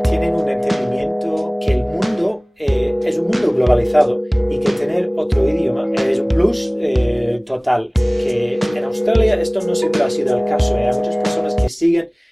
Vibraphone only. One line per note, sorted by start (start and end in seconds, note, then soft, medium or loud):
0.04 0.53 G#3 loud
0.04 0.53 G#4 medium
0.04 0.53 B4 medium
0.04 0.54 D#5 medium
0.04 0.54 E5 medium
0.04 0.54 F#5 loud
0.57 2.24 G#3 medium
0.57 2.24 G#4 medium
0.57 2.25 B4 medium
0.57 2.25 D#5 medium
0.57 2.25 E5 medium
0.57 2.26 F#5 loud
2.68 3.61 G#3 loud
2.68 3.61 F#4 medium
2.68 3.62 A#4 medium
2.68 3.62 B4 loud
3.66 4.15 G#3 loud
3.66 4.16 F#4 medium
3.66 4.16 A#4 medium
3.66 4.17 B4 loud
4.32 5.25 G#3 medium
4.32 5.26 F#4 medium
4.32 5.26 A#4 medium
4.32 5.27 B4 loud
5.32 5.81 G#3 medium
5.32 5.81 E4 medium
5.32 5.82 B4 medium
5.32 5.82 C#5 loud
5.84 7.29 G#3 medium
5.84 7.30 E4 medium
5.84 7.30 B4 medium
5.84 7.31 C#5 loud
7.95 8.88 G#3 medium
7.95 8.89 F#4 medium
7.95 8.89 A#4 medium
7.95 8.90 B4 loud
8.94 9.43 G#3 medium
8.94 9.44 F#4 medium
8.94 9.44 A#4 medium
8.94 9.44 B4 loud
9.60 10.24 G#3 medium
9.60 10.27 F#4 medium
9.60 10.27 A#4 medium
9.60 10.26 B4 loud
10.26 10.57 G#3 loud
10.26 10.57 G#4 medium
10.26 10.58 B4 medium
10.26 10.58 D#5 medium
10.26 10.58 E5 medium
10.26 10.58 F#5 loud
10.58 11.08 G#3 loud
10.58 11.08 G#4 medium
10.58 11.08 B4 medium
10.58 11.09 D#5 medium
10.58 11.09 E5 medium
10.58 11.09 F#5 loud
11.12 11.68 G#3 medium
11.12 11.68 G#4 medium
11.12 11.68 B4 medium
11.12 11.68 D#5 medium
11.12 11.68 E5 medium
11.12 11.68 F#5 loud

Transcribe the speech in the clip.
Tienen un entendimiento que el mundo eh, es un mundo globalizado y que tener otro idioma es un plus eh, total. Que en Australia esto no siempre ha sido el caso. ¿eh? Hay muchas personas que siguen